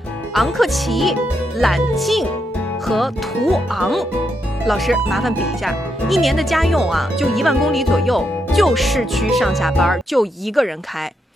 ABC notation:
X:1
M:4/4
L:1/8
Q:"Swing" 1/4=192
K:A
V:1 name="Steel-string acoustic guitar"
z G A =c ^c E G B | (3c B c ^d B A4- | A2 z2 A _B =B c | d F B d c e g b |
(3a b a g f e G c e | d c A c d c B G- | G4 z2 d =c | c E G B c4 |]
V:2 name="Steel-string acoustic guitar"
[C,E,A,CG] z [C,E,A,CG] z [C,E,A,CG] z [C,E,A,CG] z | [B,^DFc] z [B,DFc] z [B,DFc] z [B,DFc] z | [C,F,A,CG] z [C,F,A,CG] z [C,F,A,CG] z [C,F,A,CG] z | [E,B,DG] z [E,B,DG] z [E,B,DG] z [E,B,DG] z |
[C,E,A,CF] z [C,E,A,CF] z [C,E,A,CF] z [C,E,A,CF] z | [B,,F,A,DF] z [B,,F,A,DF] z [B,,F,A,DF] z [B,,F,A,DF] z | [E,B,DG] z [E,B,DG] z [E,B,DG] z [E,B,DG] z | [C,E,A,CG] z [C,E,A,CG] z [C,E,A,CG] z [C,E,A,CG] z |]
V:3 name="Upright bass" clef=bass
A,,, z B,,, z C,,2 D,,2 | ^D,,2 C,,2 F,,2 D,,2 | F,,2 A,,2 G,,2 F,,2 | E,,2 A,,,2 G,,,2 B,,,2 |
F,,,2 A,,,2 B,,,2 C,,2 | D,,2 E,,2 F,,2 A,,2 | E,,2 F,,2 F,,2 E,,2 | A,,, z B,,,2 C,,2 E,,2 |]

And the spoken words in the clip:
昂克旗、揽境和途昂，老师麻烦比一下，一年的家用啊，就一万公里左右，就市区上下班就一个人开，